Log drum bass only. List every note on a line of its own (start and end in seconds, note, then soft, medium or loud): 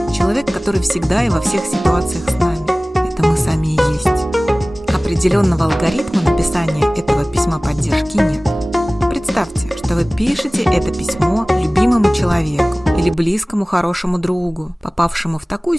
0.08 0.49 G#1 medium
0.47 0.99 A#1 loud
1.03 1.28 A#1 medium
1.85 2.25 C#2 loud
2.28 2.69 B1 medium
2.68 3.19 C#2 loud
3.23 3.74 C#2 medium
3.78 4.04 B1 loud
4.05 4.45 C#2 loud
4.48 4.85 B1 medium
4.88 5.39 C#2 loud
5.43 5.69 C#2 medium
6.26 6.70 A#1 loud
6.68 7.05 G#1 medium
7.08 7.59 A#1 loud
7.63 8.14 A#1 medium
8.18 8.44 G#1 loud
8.46 8.86 A#1 loud
8.88 9.30 G#1 medium
9.28 9.80 A#1 loud
9.84 10.09 A#1 loud
10.66 11.10 C#2 loud
11.09 11.46 B1 medium
11.49 12.00 C#2 loud
12.04 12.55 C#2 medium
12.59 12.84 B1 loud
12.86 13.14 C#2 loud